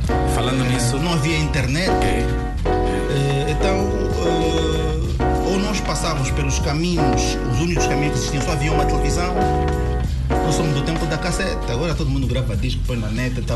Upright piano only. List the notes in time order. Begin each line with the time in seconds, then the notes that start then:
0.09 A#3 C#4 D#4 F#4
1.86 A#3 C#4 D#4 F#4
2.65 G#3 B3 D#4 F#4
3.60 G#3 B3 D#4 F#4
4.25 G#3 B3 D#4 F#4
5.20 A#3 C#4 D#4 F#4
6.97 A#3 C#4 D#4 F#4
7.76 G#3 B3 D#4 F#4
8.71 G#3 B3 D#4 F#4
9.35 G#3 B3 D#4 F#4
10.30 A#3 C#4 D#4 F#4